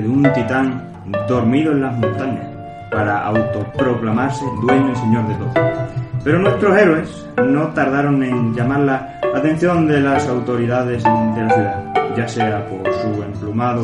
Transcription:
0.00 0.21 B3 medium
0.00 0.20 F#5 medium
0.24 1.99 B4 soft
0.24 1.12 D5 soft
0.24 1.11 E5 medium
1.14 1.99 D5 medium
2.03 2.88 F#4 medium
2.03 2.92 C#5 medium
2.92 4.65 A#4 soft
2.92 3.78 C#5 soft
3.35 3.77 D5 medium
3.79 4.65 C#5 medium
4.68 5.54 B3 medium
4.68 5.52 B4 soft
4.68 5.53 D5 soft
4.68 5.53 F#5 medium
5.56 6.43 E4 medium
5.56 6.42 G4 soft
5.56 6.42 B4 soft
5.56 6.42 E5 medium
6.45 7.35 F#4 medium
6.45 7.34 A#4 soft
6.45 7.34 C#5 medium
7.38 8.28 B3 medium
7.38 9.19 B4 medium
8.32 10.12 D4 soft
8.32 9.23 F#4 soft
9.23 10.12 F#4 medium
9.23 10.11 D5 medium
10.15 10.87 D4 medium
10.15 11.02 A4 medium
10.15 11.02 F#5 medium
11.05 11.77 E4 medium
11.05 11.48 D5 medium
11.05 11.48 A5 medium
11.49 11.92 B4 medium
11.49 11.93 G5 medium
11.95 12.68 G4 medium
11.95 12.38 A4 medium
11.95 12.38 F#5 medium
12.40 12.83 A4 medium
12.40 12.83 F#5 medium
12.85 13.59 F#4 medium
12.85 13.59 D5 medium

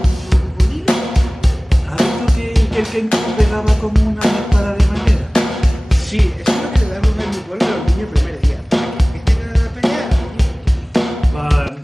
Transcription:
0.04 kick medium
0.04 open hi-hat medium
0.04 tambourine medium
0.32 kick loud
0.32 closed hi-hat medium
0.60 kick loud
0.60 closed hi-hat medium
0.60 tambourine soft
0.88 snare loud
0.88 clap loud
0.88 closed hi-hat medium
0.88 tambourine loud
1.03 snare soft
1.15 kick medium
1.15 snare soft
1.15 closed hi-hat medium
1.15 tambourine medium
1.43 kick medium
1.43 closed hi-hat medium
1.43 tambourine soft
1.72 kick medium
1.72 closed hi-hat medium
1.72 tambourine soft
1.99 snare loud
1.99 clap medium
1.99 closed hi-hat medium
1.99 tambourine medium
2.28 kick loud
2.28 closed hi-hat medium
2.28 tambourine medium
2.56 kick loud
2.56 closed hi-hat medium
2.71 snare soft
2.84 closed hi-hat medium
2.84 tambourine soft
3.12 snare loud
3.12 clap loud
3.12 closed hi-hat loud
3.12 tambourine loud
3.27 snare soft
3.39 kick loud
3.39 snare soft
3.39 closed hi-hat medium
3.39 tambourine medium
3.67 kick medium
3.67 closed hi-hat medium
3.67 tambourine medium
3.96 kick medium
3.96 closed hi-hat medium
4.22 snare loud
4.22 clap medium
4.22 closed hi-hat medium
4.22 tambourine medium
4.52 kick loud
4.52 closed hi-hat medium
4.52 tambourine medium
4.80 kick loud
4.80 closed hi-hat medium
4.80 tambourine soft
4.94 snare soft
5.07 kick loud
5.07 closed hi-hat medium
5.07 tambourine medium
5.35 snare loud
5.35 clap loud
5.35 closed hi-hat medium
5.35 tambourine loud
5.50 snare soft
5.63 kick medium
5.63 closed hi-hat medium
5.63 tambourine medium
5.91 kick medium
5.91 closed hi-hat medium
5.91 tambourine medium
6.19 kick medium
6.19 closed hi-hat medium
6.47 snare loud
6.47 clap medium
6.47 closed hi-hat medium
6.47 tambourine medium
6.76 kick loud
6.76 closed hi-hat medium
6.76 tambourine medium
7.04 kick loud
7.04 closed hi-hat medium
7.19 snare soft
7.32 closed hi-hat medium
7.60 snare loud
7.60 closed hi-hat medium
7.88 kick medium
7.88 closed hi-hat medium
8.16 kick medium
8.16 closed hi-hat medium
8.44 kick medium
8.44 closed hi-hat medium
8.71 snare loud
8.71 closed hi-hat medium
9.00 kick medium
9.00 closed hi-hat medium
9.27 kick loud
9.27 closed hi-hat medium
9.55 kick medium
9.55 closed hi-hat medium
9.83 snare loud
9.83 closed hi-hat medium
9.98 snare soft
10.11 kick medium
10.11 snare soft
10.11 closed hi-hat medium
10.39 kick medium
10.39 closed hi-hat medium
10.67 kick medium
10.67 closed hi-hat medium
10.95 snare loud
10.95 closed hi-hat medium
11.23 kick medium
11.23 closed hi-hat medium
11.51 kick loud
11.51 closed hi-hat medium

